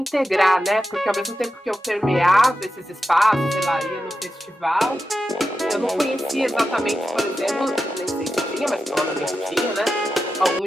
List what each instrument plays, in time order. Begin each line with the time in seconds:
0.06 closed hi-hat
0.25 closed hi-hat
0.36 trumpet G#4
0.66 closed hi-hat
0.84 closed hi-hat
0.95 trumpet C#5
1.14 trumpet C#5, closed hi-hat
1.25 closed hi-hat
1.44 closed hi-hat
1.73 closed hi-hat
1.84 closed hi-hat
2.03 tine electric piano C#3 B3 D#4 E4 F#4 G#4
2.13 trumpet B4
2.32 trumpet B4
2.44 closed hi-hat
2.62 closed hi-hat
3.03 closed hi-hat
3.22 closed hi-hat
3.32 tine electric piano C#3 B3 D#4 E4 F#4 G#4, trumpet C#5
3.51 closed hi-hat
3.62 closed hi-hat
3.81 closed hi-hat
4.11 closed hi-hat
4.22 closed hi-hat
4.41 closed hi-hat
4.81 wobble bass F#1, kick, snare, closed hi-hat, shaker
5.00 closed hi-hat, shaker
5.11 trumpet G#4, shaker
5.29 wobble bass F#1, shaker
5.41 kick, snare, closed hi-hat, shaker
5.59 wobble bass F#2, trumpet E4, closed hi-hat, shaker
5.70 shaker
5.89 closed hi-hat, shaker
6.00 wobble bass E1, kick, snare, closed hi-hat, shaker
6.19 wobble bass C#2, closed hi-hat, shaker
6.30 shaker
6.48 closed hi-hat, shaker
6.59 kick, snare, closed hi-hat, shaker
6.78 wobble bass E1, tine electric piano C#4 E4 G#4 A#4, cross-stick, shaker
6.89 shaker
7.08 shaker
7.19 kick, snare, closed hi-hat, shaker
7.37 wobble bass A#1, closed hi-hat, shaker
7.48 trumpet C#4, shaker
7.67 wobble bass F#1, trumpet C#4, shaker
7.78 kick, snare, closed hi-hat, shaker
7.97 closed hi-hat, shaker
8.08 tine electric piano C#4 E4 G#4 A#4, shaker
8.26 wobble bass E1, closed hi-hat, shaker
8.34 snare, closed hi-hat
8.38 kick, closed hi-hat, shaker
8.57 closed hi-hat, shaker
8.68 shaker
8.86 wobble bass F#1, closed hi-hat, shaker
8.97 kick, snare, closed hi-hat, shaker
9.16 wobble bass F#2, cross-stick, shaker
9.23 cross-stick, shaker
9.34 cross-stick
9.46 shaker
9.57 wobble bass C#2, kick, snare, closed hi-hat, shaker
9.76 closed hi-hat, shaker
9.86 trumpet G#4, snare, shaker
10.05 wobble bass C#2, shaker
10.16 kick, snare, closed hi-hat, shaker
10.35 wobble bass C#2, closed hi-hat, shaker
10.46 trumpet C#5, snare, shaker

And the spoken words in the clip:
integrar, né? Porque ao mesmo tempo que eu permeava esses espaços, sei lá, ia no festival, eu não conhecia exatamente, por exemplo, nem sei se tinha, mas provavelmente tinha, né? Algum